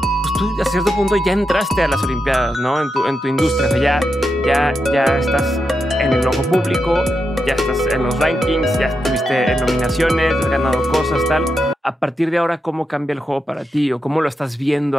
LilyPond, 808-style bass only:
\new Staff \with { instrumentName = "808-style bass" } { \clef bass \time 4/4 \key cis \minor \tempo 4 = 143 gis,,8 b,,16 gis,,2. r16 | gis,,8 gis,16 gis,,4~ gis,,16 r2 | cis,8. cis,2. r16 | cis,8. cis,4.~ cis,16 cis,8. e16 gis,8 |
gis,,8 b,,16 gis,,2. r16 | gis,,8 gis,16 gis,,4 r8. gis,,4 gis,,8 | cis,8. cis,2. r16 | }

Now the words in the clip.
Pues tú a cierto punto ya entraste a las Olimpiadas, ¿no? En tu, en tu industria. O sea, ya, ya, ya estás en el ojo público, ya estás en los rankings, ya estuviste en nominaciones, has ganado cosas, tal. A partir de ahora, ¿cómo cambia el juego para ti o cómo lo estás viendo